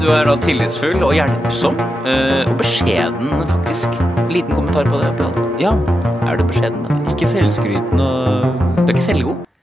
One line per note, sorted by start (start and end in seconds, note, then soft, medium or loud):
0.08 0.20 A#2 medium
0.25 0.41 A#2 medium
0.42 0.50 F2 medium
0.59 0.72 A#2 medium
0.93 1.06 D2 medium
1.11 1.23 F2 medium
1.28 1.40 A#2 medium
1.45 1.61 A#2 medium
1.62 1.69 F2 medium
1.79 1.91 A#2 medium
2.13 2.25 D2 medium
2.30 2.42 F2 medium
2.47 2.59 A#2 medium
2.64 2.80 A#2 medium
2.81 2.88 F2 medium
2.98 3.10 A#2 medium
3.32 3.44 D2 medium
3.49 3.61 F2 medium
3.66 3.78 A#2 medium
3.83 3.99 A#2 medium
4.00 4.08 F2 medium
4.17 4.29 A#2 medium
4.51 4.64 D2 medium
4.68 4.81 F2 medium
4.85 4.98 A#2 medium
5.02 5.19 A#2 medium
5.20 5.27 F2 medium
5.36 5.49 A#2 medium
5.70 5.83 D2 medium
5.88 6.00 F2 medium
6.05 6.17 A#2 medium
6.22 6.38 A#2 medium
6.39 6.46 F2 medium
6.56 6.68 A#2 medium
6.90 7.02 D3 medium
7.07 7.14 D2 medium
7.24 7.36 A#2 medium
7.41 7.48 G#2 loud
7.58 7.74 A#2 medium
7.75 7.91 A#2 medium
7.92 8.05 F2 medium
8.26 8.39 G#2 medium
8.43 8.56 C3 medium
8.60 8.73 F2 medium
8.77 8.94 F3 medium
8.95 9.02 C3 medium
9.11 9.24 F2 medium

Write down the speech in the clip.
Du er da tillitsfull og hjelpsom. eh, og beskjeden, faktisk. Liten kommentar på det oppi alt. Ja. Er du beskjeden menneske? Ikke selvskrytende og Du er ikke selvgod.